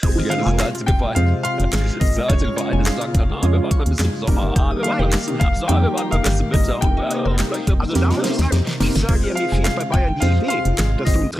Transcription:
0.03 F1 C3 G#3 C4 F4 G#4 C5 G#6, kick, closed hi-hat, crash
0.18 F6
0.30 F5, closed hi-hat
0.46 F1 G#5
0.58 G#4 F5, snare, clap, closed hi-hat
0.75 F4, closed hi-hat
0.86 F1 C4 G5, kick, closed hi-hat
1.03 G#3
1.15 F2 G#3 C4 F4 G#4 C5 F5, closed hi-hat
1.43 F5 C6, closed hi-hat
1.60 F1, closed hi-hat
1.73 G#1 G#4, snare, clap, closed hi-hat
2.00 G1 G#3 C4 F4 G#4 A#4 D#5, kick, open hi-hat
2.16 G#3
2.28 F1 C#3 G#3 C#4 F4 G#4 C#5 G#6, kick, closed hi-hat
2.45 F6
2.56 C#5, closed hi-hat
2.73 F1 G#5
2.85 G#4 F5, snare, clap, closed hi-hat
3.01 F4, closed hi-hat
3.14 F1 C#4, kick, closed hi-hat
3.29 G#3
3.42 F2 G#3 C#4 F4 G#4 C#5, closed hi-hat
3.71 C#6, kick, closed hi-hat
3.86 D#2, closed hi-hat
3.99 F2 G#4, snare, clap, closed hi-hat
4.27 F1 D#3 G3 A#3 D#4 G4 A#4, kick, open hi-hat
4.43 G1 G3
4.56 F1 G6, kick, closed hi-hat
4.71 D#6
4.83 F5, closed hi-hat
4.99 F1 G5
5.12 G4, snare, clap, closed hi-hat
5.28 D#4, closed hi-hat
5.40 F1 A#3 F5, kick, closed hi-hat
5.56 G3
5.68 F2 G3 A#3 D#4 G4 A#4 G5, closed hi-hat
5.97 A#5, closed hi-hat
6.11 F1 F5, closed hi-hat
6.25 G1 G4, snare, clap, closed hi-hat
6.53 G1 G3 A#3 D#4 G4 A#4 D#5, kick, open hi-hat
6.69 G3
6.81 F1 C3 A#3 C4 D#4 G4 A#4 G5, kick, closed hi-hat
6.97 D#5
7.11 closed hi-hat
7.25 F1 A#4
7.39 G4, snare, clap, closed hi-hat
7.54 D#4, closed hi-hat
7.67 F1 C4, kick, closed hi-hat
7.82 A#3
7.95 F2 A#3 C4 D#4 G4 A#4, snare, closed hi-hat
8.11 snare
8.24 C5, snare, closed hi-hat
8.39 D#2, snare, closed hi-hat
8.52 F2 G4, snare, closed hi-hat
8.67 snare
8.80 F1 A#3 C4 D#4 G4 A#4, snare, open hi-hat
8.95 G1 A#3, snare
9.08 F1 G#3 C4 F4 G#4 C5 G#6, kick, crash
9.24 F6
9.35 F5, closed hi-hat
9.52 F1 G#5
9.64 G#4 F5, snare, clap, closed hi-hat
9.80 F4, closed hi-hat
9.92 F1 C4 G5, kick, closed hi-hat
10.09 G#3
10.20 F2 G#3 C4 F4 G#4 C5 F5, closed hi-hat
10.48 F5 C6, closed hi-hat
10.65 F1, closed hi-hat
10.78 G#1 G#4, snare, clap, closed hi-hat
11.05 G1 G#3 C4 F4 G#4 C5 D#5, kick, open hi-hat
11.22 G#3

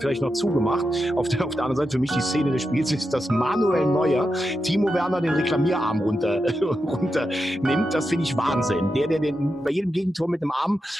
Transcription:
Already playing: D2 G#3 A#3 A#4 F5 D6 F6
0.04 F4
0.47 D#2 F#3 A#3 A#4
1.30 D#4
2.09 F#2 F#3 A#3 C#4 A#4 F#5 C#6 F#6
2.51 D#4
2.91 C#4
3.30 F#4 D#5 D#6
3.71 F#2 F#3 A#3 A#4 C#5 A#5 C#6
4.50 D#4
4.87 C#4 F#5 F#6
5.27 F2 B3 C#4 F4 G#4 G#5 F6 G#6
5.70 D#4
6.11 F4
6.51 D#4
6.88 F#2 A#3 C#4 F#4
7.65 F#2 A#3 C#4 D#4 F#4 F#5 C#6 F#6
8.09 C#4
8.46 G#1 G#3 B3 D#4 D#5 B5 D#6
8.88 D#4
9.29 C#4

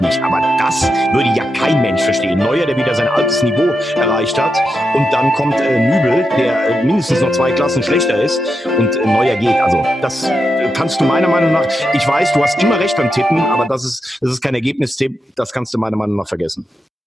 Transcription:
0.02 C3 E4 G4 C5 E5 G5
0.22 A5
0.42 E4 C5 E5 G5
0.62 E4 C5 G5
0.81 G3 C4 E4 G4 C5 E5 G5
1.20 E4 C5 E5 G5
1.40 E4 C5 G5
1.59 G3 C4 E4 G4 C5 E5 G5
2.00 E4 C5 E5 G5
2.19 E4 C5 G5
2.37 D3 A4 D5 F5
2.78 A4 D5 F5
2.97 D5 F5
3.17 A3 D4 F4 A4 D5 F5
3.56 A4 D5 F5
3.76 D5 F5
3.96 A3 D4 F4 A4 D5 F5
4.33 A4 D5 E5 F5 A5
4.53 C#5 D5 F5 G5
4.65 A5 C6
4.73 A2 E4 A4 C#5 E5 A5
5.12 E4 A4 E5 A5
5.32 E4 A4 A5
5.50 A3 C#4 E4 A4 C#5 E5 A5
5.91 E4 A4 E5 A5
6.11 E4 A4 A5
6.29 A3 C#4 E4 A4 C#5 E5 A5
6.70 E4 A4 E5 A5
6.90 E4 A4 A5
7.08 F2 F4 A4 C5 F5
7.49 A4 C5 F5
7.68 C5 F5
7.79 B4 D5
7.86 A3 C4 F4 A4 C5 F5
8.28 A4 C5 F5
8.46 A4 C5 D5 F5
8.64 A3 C4 F4 A4 C5
8.68 C5 F5
8.99 F5 A5
9.04 A4 C5 D5 F5 G5
9.24 C5 F5
9.43 C3 E4 G4 C5 E5 G5
9.83 E4 C5 D5 E5 G5
10.04 E4 C5 G5
10.22 G3 C4 E4 G4 C5 E5 G5
10.63 E4 C5 E5 G5
10.83 E4 C5 G5
10.93 E5 G5
11.00 G3 C4 E4 G4 C5 E5 G5
11.41 E4 C5 E5 G5
11.61 E4 C5 G5
11.79 D3 A4 D5 F5
12.20 A4 D5 F5
12.40 D5 F5
12.57 A3 D4 F4 A4 D5 F5
12.99 A4 D5 F5
13.11 F5 A5
13.17 D5 F5 G5
13.35 A3 D4 F4 A4 D5 F5 A5

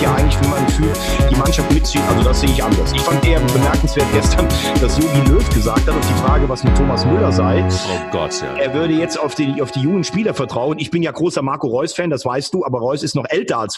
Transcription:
Already playing: F#3 A3 C#4 E4 F#4 G#4 E5 G#5
0.06 C#3 A4, closed hi-hat, high bongo, low conga, shaker
0.17 F#2 F#3 A3 C#4 E4 G#4, kick, closed hi-hat, shaker
0.32 closed hi-hat
0.43 open hi-hat, ride, high bongo, low conga, shaker
0.56 F#3 A3 C#4 E4 G#4, closed hi-hat, shaker
0.68 kick, snare, closed hi-hat, shaker
0.82 F#2 A4, open hi-hat
0.93 F#1 C#5, open hi-hat, ride, high bongo, shaker
1.07 F#1, closed hi-hat, shaker
1.19 C#3, kick, closed hi-hat, shaker
1.32 B2, snare, closed hi-hat, high bongo
1.45 kick, open hi-hat, ride, shaker
1.58 F#3 A3 C#4 E4 G#4, closed hi-hat, high conga, shaker
1.70 kick, snare, closed hi-hat, shaker
1.84 closed hi-hat, high bongo
1.95 F#2 F#3 A3 C#4 E4 G#4, open hi-hat, ride, shaker
2.09 F#2, closed hi-hat, high conga, shaker
2.21 C#2 G#3 B3 C#4 E4 G#4 C#5 E5 B5, kick, closed hi-hat, high bongo, shaker
2.36 closed hi-hat
2.46 kick, open hi-hat, ride, high conga, shaker
2.60 G#3 B3 C#4 E4 G#4, closed hi-hat, shaker
2.72 kick, snare, closed hi-hat, high bongo, shaker
2.86 C#2, closed hi-hat
2.97 G#4, open hi-hat, ride, shaker
3.11 C#3 G#4, closed hi-hat, high bongo, shaker
3.23 B2, kick, closed hi-hat, shaker
3.37 B2, closed hi-hat
3.48 open hi-hat, ride, high conga, shaker
3.61 C#2 G#3 B3 C#4 E4 G#4, closed hi-hat, high bongo, shaker
3.74 kick, snare, closed hi-hat, high conga, shaker
3.87 closed hi-hat
3.99 G#3 B3 C#4 E4 G#4, open hi-hat, ride, high bongo, low conga, shaker
4.12 G#2 G#4, closed hi-hat, low conga, shaker
4.24 C#2 G#3 B3 C#4 E4 G#4 C#6, kick, closed hi-hat, shaker
4.38 E4, closed hi-hat
4.50 open hi-hat, ride, high bongo, high conga, low conga, shaker
4.63 G#3 B3 C#4 E4 G#4, closed hi-hat, shaker
4.75 kick, snare, closed hi-hat, shaker
4.89 C#2, open hi-hat, high bongo
5.01 C#3, open hi-hat, ride, shaker
5.14 C#3, closed hi-hat, shaker
5.26 C#2, kick, closed hi-hat, shaker
5.39 snare, closed hi-hat, high bongo
5.51 kick, open hi-hat, ride, shaker
5.65 closed hi-hat, high conga, shaker
5.76 kick, snare, closed hi-hat, high bongo, shaker
5.90 G#3 B3 C#4 E4 F#4, closed hi-hat
6.02 F#2, open hi-hat, ride, shaker
6.16 closed hi-hat, high conga, shaker
6.26 F#2 F#3 A3 C#4 E4 F#4 G#4 E5 G#5, kick
6.65 F#2 F#3 A3 C#4 E4 G#4, kick

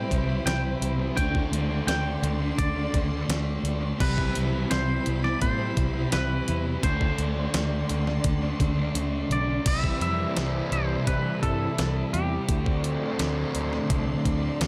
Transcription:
Already playing: C3 G3 C4 E4 C5 G5 B5
0.10 C2 C3 E3 G3 C4 E4, kick, closed hi-hat
0.28 G3 C4, muted overdriven electric guitar stroke
0.45 C2 C3 E3 G3 C4 E4 G5, snare, closed hi-hat
0.81 C2 E3 G3 C4 E4, closed hi-hat
0.98 G3 C4
1.16 D2 D3 A3 C4 D4 F#4 D5 G5 C6, kick, closed hi-hat
1.33 A3 D4, kick
1.51 D2 D3 A3 D4, closed hi-hat
1.69 A3 C4 D4 F#4
1.86 D2 D3 A3 C4 D4 F#4 G5, snare, closed hi-hat
2.22 D2 D3 A3 C4 D4 F#4, closed hi-hat
2.39 A3 D4, muted overdriven electric guitar stroke
2.58 D2 D5, kick, closed hi-hat
2.75 A3 C4 D4 F#4
2.79 A3
2.92 D2 D3 A3 D4, kick, closed hi-hat
2.96 C4 F#4
3.10 A3 D4, muted overdriven electric guitar stroke
3.28 D2 D3 A3 C4 D4, snare, closed hi-hat
3.32 F#4
3.63 D2 D3 A3 C4, closed hi-hat
3.68 F#4
3.81 A3 D4
3.98 C2 C3 E3 G3 C4 E4 B4 B5, kick, crash
4.02 C4 E4
4.16 G3 C4, kick
4.34 C2 C3 G3 C4, closed hi-hat
4.52 G3 C4 E4
4.69 C2 C3 E3 G3 C4 E4 C5, snare, closed hi-hat
5.05 C2 C3 E3 G3 C4 E4, closed hi-hat
5.22 G3 C4 D5, muted overdriven electric guitar stroke, snare
5.42 A2 C5, kick, closed hi-hat
5.58 G3 C4 E4
5.75 C2 C3 E3 G3 C4 E4, kick, closed hi-hat
5.94 G3 C4, muted overdriven electric guitar stroke
6.12 C2 C3 E3 G3 C4 E4 B4, snare, closed hi-hat
6.47 E2 E3 G3 C4 E4, closed hi-hat
6.65 G3 C4
6.82 D2 D3 A3 C4 D4 F#4 C5 D5 C6, kick, closed hi-hat
7.01 A3 D4, kick
7.18 D2 D3 A3 D4, closed hi-hat
7.35 A3 C4 D4 F#4
7.53 D2 D3 A3 C4 D4 F#4, snare, closed hi-hat
7.89 D2 D3 A3 C4 D4 F#4, closed hi-hat
8.07 A3 D4, muted overdriven electric guitar stroke, snare
8.24 D2, kick, closed hi-hat
8.42 A3 C4 D4 F#4
8.60 D2 D3 A3 C4 D4 F#4, kick, closed hi-hat
8.78 A3 D4, muted overdriven electric guitar stroke
8.95 D2 D3 A3 C4 D4 F#4, closed hi-hat
9.30 B1 D3 A3 C4 F#4 D5, closed hi-hat
9.47 A3 D4
9.65 C2 C3 E3 G3 C4 E4 E5 B5, kick, closed hi-hat, crash
9.84 kick
10.01 F2 E5, closed hi-hat
10.35 C2 C3 G3 C4, snare, closed hi-hat
10.71 C2 C5, closed hi-hat
11.06 C3 G3 C4 B4, kick, closed hi-hat
11.42 G2 G3 C4 A4, kick, closed hi-hat
11.77 C2 C3 G3 C4, snare, closed hi-hat
12.13 E2 G4, closed hi-hat
12.48 D2 D3 A3 C4 D4 F#4 D5 C6, kick, closed hi-hat
12.66 kick
12.84 F4, closed hi-hat
13.19 D2 D3 A3 D4, snare, closed hi-hat
13.54 D2, closed hi-hat
13.73 snare
13.89 C2 D3 A3 D4, kick, closed hi-hat
14.24 D2 A3 D4, kick, closed hi-hat
14.60 D2 D3 A3 D4, snare, closed hi-hat

